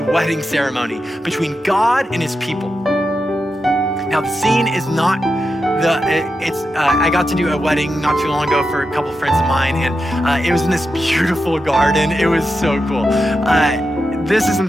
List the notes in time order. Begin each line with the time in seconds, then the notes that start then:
Already playing: A2 D5
0.08 A3 C5
0.51 D4
0.91 F#4
1.31 A4
1.70 F#4
2.10 B2
2.50 G3
2.86 D4 D5
3.28 G4
3.64 D4 F#5
4.06 G4
4.24 G5
4.43 C3 A5
4.86 G3
5.22 E4 G5
5.63 A4 F#5
6.02 G4 G5
6.48 A4
6.88 D2 D6
7.31 F#3
7.71 D4
8.07 A4 C6
8.47 F#4 B5
8.91 A4
9.28 E2 A5
9.72 E3
10.12 B3
10.50 G4 G5
10.93 E4
11.35 G4
11.73 C2 A5
12.18 A3 G4
12.62 C#2
13.04 A#3 G4 E5
13.48 D2 F#5
13.96 C4 E4
14.41 G2 F#5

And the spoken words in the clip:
wedding ceremony between God and his people. Now, the scene is not the it's uh, i got to do a wedding not too long ago for a couple friends of mine and uh, it was in this beautiful garden it was so cool uh, this isn't